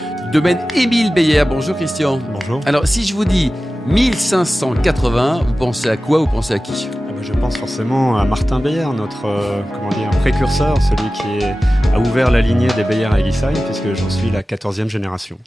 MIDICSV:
0, 0, Header, 1, 6, 480
1, 0, Start_track
1, 0, Tempo, 857143
1, 1828, Time_signature, 4, 2, 24, 8
1, 8062, End_track
2, 0, Start_track
2, 0, Title_t, "Soft synth lead"
2, 0, Program_c, 0, 80
2, 0, Note_on_c, 0, 78, 115
2, 631, Note_on_c, 0, 75, 101
2, 640, Note_off_c, 0, 78, 0
2, 1590, Note_off_c, 0, 75, 0
2, 5436, Note_on_c, 0, 80, 122
2, 6370, Note_off_c, 0, 80, 0
2, 6393, Note_on_c, 0, 78, 109
2, 6756, Note_on_c, 0, 76, 91
2, 6765, Note_off_c, 0, 78, 0
2, 6995, Note_on_c, 0, 75, 98
2, 7003, Note_off_c, 0, 76, 0
2, 7353, Note_on_c, 0, 73, 90
2, 7362, Note_off_c, 0, 75, 0
2, 7831, Note_off_c, 0, 73, 0
2, 8062, End_track
3, 0, Start_track
3, 0, Title_t, "Grand piano"
3, 0, Program_c, 1, 0
3, 0, Control_c, 1, 64, 127
3, 0, Note_on_c, 1, 54, 68
3, 0, Note_on_c, 1, 61, 58
3, 0, Note_on_c, 1, 68, 57
3, 0, Note_on_c, 1, 69, 60
3, 0, Note_on_c, 1, 78, 78
3, 245, Note_off_c, 1, 54, 0
3, 248, Note_off_c, 1, 61, 0
3, 251, Note_off_c, 1, 68, 0
3, 254, Note_off_c, 1, 69, 0
3, 257, Note_off_c, 1, 78, 0
3, 258, Note_on_c, 1, 54, 76
3, 264, Note_on_c, 1, 61, 74
3, 271, Note_on_c, 1, 68, 73
3, 276, Note_on_c, 1, 69, 72
3, 282, Note_on_c, 1, 76, 87
3, 719, Note_off_c, 1, 54, 0
3, 722, Note_off_c, 1, 61, 0
3, 725, Note_off_c, 1, 68, 0
3, 728, Note_off_c, 1, 69, 0
3, 731, Note_off_c, 1, 76, 0
3, 741, Note_on_c, 1, 54, 67
3, 747, Note_on_c, 1, 61, 65
3, 752, Note_on_c, 1, 68, 65
3, 758, Note_on_c, 1, 69, 67
3, 764, Note_on_c, 1, 64, 79
3, 1656, Note_off_c, 1, 54, 0
3, 1660, Note_off_c, 1, 61, 0
3, 1662, Note_off_c, 1, 68, 0
3, 1665, Note_off_c, 1, 69, 0
3, 1668, Note_off_c, 1, 64, 0
3, 1821, Note_on_c, 1, 47, 77
3, 1826, Note_on_c, 1, 54, 73
3, 1830, Note_on_c, 1, 57, 72
3, 1836, Control_c, 1, 64, 0
3, 1836, Note_on_c, 1, 61, 74
3, 1839, Note_on_c, 1, 68, 77
3, 1844, Note_on_c, 1, 75, 90
3, 1928, Control_c, 1, 64, 127
3, 2167, Note_off_c, 1, 47, 0
3, 2169, Note_off_c, 1, 54, 0
3, 2171, Note_off_c, 1, 57, 0
3, 2174, Note_off_c, 1, 61, 0
3, 2176, Note_off_c, 1, 68, 0
3, 2178, Note_off_c, 1, 75, 0
3, 2181, Note_on_c, 1, 47, 78
3, 2185, Note_on_c, 1, 54, 74
3, 2190, Note_on_c, 1, 57, 75
3, 2195, Note_on_c, 1, 61, 72
3, 2200, Note_on_c, 1, 68, 75
3, 2203, Note_on_c, 1, 75, 88
3, 2641, Note_off_c, 1, 47, 0
3, 2643, Note_off_c, 1, 54, 0
3, 2645, Note_off_c, 1, 57, 0
3, 2648, Note_off_c, 1, 61, 0
3, 2650, Note_off_c, 1, 68, 0
3, 2652, Note_off_c, 1, 75, 0
3, 2659, Note_on_c, 1, 47, 87
3, 2664, Note_on_c, 1, 54, 80
3, 2668, Note_on_c, 1, 57, 83
3, 2673, Note_on_c, 1, 61, 78
3, 2677, Note_on_c, 1, 68, 77
3, 2682, Note_on_c, 1, 78, 95
3, 3275, Note_off_c, 1, 78, 0
3, 3391, Note_on_c, 1, 78, 60
3, 3395, Note_on_c, 1, 75, 51
3, 3504, Note_off_c, 1, 78, 0
3, 3506, Note_off_c, 1, 75, 0
3, 3511, Note_on_c, 1, 80, 66
3, 3575, Note_off_c, 1, 47, 0
3, 3578, Note_off_c, 1, 54, 0
3, 3580, Note_off_c, 1, 57, 0
3, 3583, Note_off_c, 1, 61, 0
3, 3585, Note_off_c, 1, 68, 0
3, 3624, Note_off_c, 1, 80, 0
3, 3632, Note_on_c, 1, 81, 61
3, 3636, Note_on_c, 1, 78, 49
3, 3741, Note_on_c, 1, 49, 80
3, 3746, Note_on_c, 1, 56, 74
3, 3753, Note_on_c, 1, 59, 75
3, 3756, Control_c, 1, 64, 0
3, 3759, Note_on_c, 1, 65, 74
3, 3764, Note_on_c, 1, 75, 92
3, 3849, Control_c, 1, 64, 127
3, 3858, Note_off_c, 1, 81, 0
3, 3860, Note_off_c, 1, 78, 0
3, 4087, Note_off_c, 1, 49, 0
3, 4089, Note_off_c, 1, 56, 0
3, 4092, Note_off_c, 1, 59, 0
3, 4095, Note_off_c, 1, 65, 0
3, 4098, Note_off_c, 1, 75, 0
3, 4102, Note_on_c, 1, 49, 81
3, 4107, Note_on_c, 1, 56, 76
3, 4113, Note_on_c, 1, 59, 77
3, 4119, Note_on_c, 1, 65, 74
3, 4124, Note_on_c, 1, 74, 73
3, 4153, Note_off_c, 1, 74, 0
3, 4160, Note_on_c, 1, 75, 88
3, 4561, Note_off_c, 1, 49, 0
3, 4564, Note_off_c, 1, 56, 0
3, 4567, Note_off_c, 1, 59, 0
3, 4570, Note_off_c, 1, 65, 0
3, 4582, Note_on_c, 1, 49, 85
3, 4588, Note_on_c, 1, 56, 78
3, 4590, Note_off_c, 1, 75, 0
3, 4594, Note_on_c, 1, 59, 76
3, 4599, Note_on_c, 1, 65, 78
3, 4606, Note_on_c, 1, 75, 93
3, 4954, Note_on_c, 1, 85, 57
3, 4957, Note_off_c, 1, 75, 0
3, 5065, Note_off_c, 1, 85, 0
3, 5072, Note_on_c, 1, 83, 63
3, 5076, Note_on_c, 1, 80, 58
3, 5184, Note_off_c, 1, 83, 0
3, 5185, Note_off_c, 1, 80, 0
3, 5194, Note_on_c, 1, 80, 63
3, 5196, Note_on_c, 1, 77, 51
3, 5305, Note_off_c, 1, 77, 0
3, 5305, Note_off_c, 1, 80, 0
3, 5314, Note_on_c, 1, 77, 66
3, 5316, Note_on_c, 1, 73, 52
3, 5425, Note_off_c, 1, 77, 0
3, 5427, Note_off_c, 1, 73, 0
3, 5432, Note_on_c, 1, 75, 61
3, 5436, Note_on_c, 1, 71, 55
3, 5497, Note_off_c, 1, 49, 0
3, 5500, Note_off_c, 1, 56, 0
3, 5503, Note_off_c, 1, 59, 0
3, 5505, Note_off_c, 1, 65, 0
3, 5544, Note_off_c, 1, 75, 0
3, 5546, Note_off_c, 1, 71, 0
3, 5553, Note_on_c, 1, 73, 58
3, 5661, Note_on_c, 1, 54, 75
3, 5666, Note_on_c, 1, 61, 69
3, 5672, Note_on_c, 1, 68, 71
3, 5675, Control_c, 1, 64, 0
3, 5678, Note_on_c, 1, 69, 70
3, 5684, Note_on_c, 1, 76, 84
3, 5770, Control_c, 1, 64, 127
3, 5779, Note_off_c, 1, 73, 0
3, 6576, Note_off_c, 1, 54, 0
3, 6579, Note_off_c, 1, 61, 0
3, 6582, Note_off_c, 1, 68, 0
3, 6585, Note_off_c, 1, 69, 0
3, 6588, Note_off_c, 1, 76, 0
3, 6623, Note_on_c, 1, 54, 76
3, 6628, Note_on_c, 1, 61, 74
3, 6634, Note_on_c, 1, 68, 75
3, 6640, Note_on_c, 1, 69, 71
3, 6646, Note_on_c, 1, 64, 87
3, 7537, Note_off_c, 1, 54, 0
3, 7540, Note_off_c, 1, 61, 0
3, 7543, Note_off_c, 1, 68, 0
3, 7546, Note_off_c, 1, 69, 0
3, 7549, Note_off_c, 1, 64, 0
3, 7580, Note_on_c, 1, 54, 79
3, 7585, Note_on_c, 1, 61, 70
3, 7592, Note_on_c, 1, 68, 75
3, 7598, Note_on_c, 1, 69, 72
3, 7603, Note_on_c, 1, 76, 87
3, 8062, Note_off_c, 1, 54, 0
3, 8062, Note_off_c, 1, 61, 0
3, 8062, Note_off_c, 1, 68, 0
3, 8062, Note_off_c, 1, 69, 0
3, 8062, Note_off_c, 1, 76, 0
3, 8062, End_track
4, 0, Start_track
4, 0, Title_t, "Analog synth pad"
4, 0, Program_c, 2, 89
4, 0, Note_on_c, 2, 42, 65
4, 0, Note_on_c, 2, 54, 64
4, 0, Note_on_c, 2, 57, 59
4, 0, Note_on_c, 2, 66, 61
4, 0, Note_on_c, 2, 80, 72
4, 1806, Note_off_c, 2, 42, 0
4, 1809, Note_off_c, 2, 66, 0
4, 1830, Note_on_c, 2, 47, 65
4, 1831, Note_on_c, 2, 61, 61
4, 1831, Note_on_c, 2, 63, 63
4, 3725, Note_off_c, 2, 54, 0
4, 3726, Note_off_c, 2, 57, 0
4, 3726, Note_off_c, 2, 80, 0
4, 3730, Note_off_c, 2, 47, 0
4, 3730, Note_off_c, 2, 61, 0
4, 3731, Note_off_c, 2, 63, 0
4, 3747, Note_on_c, 2, 59, 61
4, 3747, Note_on_c, 2, 63, 60
4, 3747, Note_on_c, 2, 65, 80
4, 3748, Note_on_c, 2, 56, 62
4, 3749, Note_on_c, 2, 49, 72
4, 5648, Note_off_c, 2, 63, 0
4, 5649, Note_off_c, 2, 49, 0
4, 5649, Note_off_c, 2, 56, 0
4, 5649, Note_off_c, 2, 59, 0
4, 5649, Note_off_c, 2, 65, 0
4, 5668, Note_on_c, 2, 54, 77
4, 5668, Note_on_c, 2, 57, 77
4, 5668, Note_on_c, 2, 61, 66
4, 5668, Note_on_c, 2, 80, 68
4, 5669, Note_on_c, 2, 64, 69
4, 8062, Note_off_c, 2, 54, 0
4, 8062, Note_off_c, 2, 57, 0
4, 8062, Note_off_c, 2, 61, 0
4, 8062, Note_off_c, 2, 64, 0
4, 8062, Note_off_c, 2, 80, 0
4, 8062, End_track
5, 0, Start_track
5, 0, Title_t, "Analog synth bass"
5, 0, Program_c, 3, 38
5, 5669, Note_on_c, 3, 30, 99
5, 6126, Note_off_c, 3, 30, 0
5, 6390, Note_on_c, 3, 32, 54
5, 6437, Note_off_c, 3, 32, 0
5, 6508, Note_on_c, 3, 32, 99
5, 6728, Note_off_c, 3, 32, 0
5, 6872, Note_on_c, 3, 30, 94
5, 6980, Note_off_c, 3, 30, 0
5, 6989, Note_on_c, 3, 42, 102
5, 7099, Note_off_c, 3, 42, 0
5, 7345, Note_on_c, 3, 29, 94
5, 7566, Note_off_c, 3, 29, 0
5, 7829, Note_on_c, 3, 30, 101
5, 8048, Note_off_c, 3, 30, 0
5, 8062, End_track
6, 0, Start_track
6, 0, Title_t, "Drums"
6, 390, Note_on_c, 9, 26, 98
6, 446, Note_off_c, 9, 26, 0
6, 747, Note_on_c, 9, 36, 85
6, 803, Note_off_c, 9, 36, 0
6, 1350, Note_on_c, 9, 26, 113
6, 1406, Note_off_c, 9, 26, 0
6, 1585, Note_on_c, 9, 36, 80
6, 1641, Note_off_c, 9, 36, 0
6, 1828, Note_on_c, 9, 36, 104
6, 1884, Note_off_c, 9, 36, 0
6, 2189, Note_on_c, 9, 36, 85
6, 2245, Note_off_c, 9, 36, 0
6, 2311, Note_on_c, 9, 26, 110
6, 2367, Note_off_c, 9, 26, 0
6, 2668, Note_on_c, 9, 36, 93
6, 2724, Note_off_c, 9, 36, 0
6, 2789, Note_on_c, 9, 36, 86
6, 2845, Note_off_c, 9, 36, 0
6, 3032, Note_on_c, 9, 36, 84
6, 3088, Note_off_c, 9, 36, 0
6, 3269, Note_on_c, 9, 26, 119
6, 3325, Note_off_c, 9, 26, 0
6, 3504, Note_on_c, 9, 36, 77
6, 3560, Note_off_c, 9, 36, 0
6, 4109, Note_on_c, 9, 36, 84
6, 4165, Note_off_c, 9, 36, 0
6, 4229, Note_on_c, 9, 26, 102
6, 4285, Note_off_c, 9, 26, 0
6, 4588, Note_on_c, 9, 36, 88
6, 4644, Note_off_c, 9, 36, 0
6, 4709, Note_on_c, 9, 36, 91
6, 4765, Note_off_c, 9, 36, 0
6, 5552, Note_on_c, 9, 38, 78
6, 5608, Note_off_c, 9, 38, 0
6, 5669, Note_on_c, 9, 36, 124
6, 5670, Note_on_c, 9, 42, 77
6, 5725, Note_off_c, 9, 36, 0
6, 5726, Note_off_c, 9, 42, 0
6, 5784, Note_on_c, 9, 42, 45
6, 5840, Note_off_c, 9, 42, 0
6, 5906, Note_on_c, 9, 42, 69
6, 5962, Note_off_c, 9, 42, 0
6, 6024, Note_on_c, 9, 42, 47
6, 6030, Note_on_c, 9, 36, 96
6, 6080, Note_off_c, 9, 42, 0
6, 6086, Note_off_c, 9, 36, 0
6, 6148, Note_on_c, 9, 42, 80
6, 6150, Note_on_c, 9, 39, 116
6, 6204, Note_off_c, 9, 42, 0
6, 6206, Note_off_c, 9, 39, 0
6, 6271, Note_on_c, 9, 37, 98
6, 6273, Note_on_c, 9, 42, 59
6, 6327, Note_off_c, 9, 37, 0
6, 6329, Note_off_c, 9, 42, 0
6, 6387, Note_on_c, 9, 42, 76
6, 6443, Note_off_c, 9, 42, 0
6, 6508, Note_on_c, 9, 42, 53
6, 6509, Note_on_c, 9, 36, 106
6, 6564, Note_off_c, 9, 42, 0
6, 6565, Note_off_c, 9, 36, 0
6, 6629, Note_on_c, 9, 42, 80
6, 6630, Note_on_c, 9, 36, 101
6, 6685, Note_off_c, 9, 42, 0
6, 6686, Note_off_c, 9, 36, 0
6, 6747, Note_on_c, 9, 42, 60
6, 6803, Note_off_c, 9, 42, 0
6, 6865, Note_on_c, 9, 42, 63
6, 6873, Note_on_c, 9, 36, 101
6, 6921, Note_off_c, 9, 42, 0
6, 6929, Note_off_c, 9, 36, 0
6, 7111, Note_on_c, 9, 39, 127
6, 7111, Note_on_c, 9, 42, 77
6, 7167, Note_off_c, 9, 39, 0
6, 7167, Note_off_c, 9, 42, 0
6, 7234, Note_on_c, 9, 42, 55
6, 7290, Note_off_c, 9, 42, 0
6, 7346, Note_on_c, 9, 36, 89
6, 7402, Note_off_c, 9, 36, 0
6, 7470, Note_on_c, 9, 42, 71
6, 7526, Note_off_c, 9, 42, 0
6, 7589, Note_on_c, 9, 42, 76
6, 7645, Note_off_c, 9, 42, 0
6, 7704, Note_on_c, 9, 42, 45
6, 7760, Note_off_c, 9, 42, 0
6, 7827, Note_on_c, 9, 42, 70
6, 7883, Note_off_c, 9, 42, 0
6, 7944, Note_on_c, 9, 42, 47
6, 8000, Note_off_c, 9, 42, 0
6, 8062, End_track
0, 0, End_of_file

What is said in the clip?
du domaine Émile Beyer. Bonjour Christian. Bonjour. Alors si je vous dis 1580, vous pensez à quoi Vous pensez à qui? Ah bah, je pense forcément à Martin Beyer, notre euh, comment dire, précurseur, celui qui est- a ouvert la lignée des Beyer à Eguisheim, puisque j'en suis la 14e génération.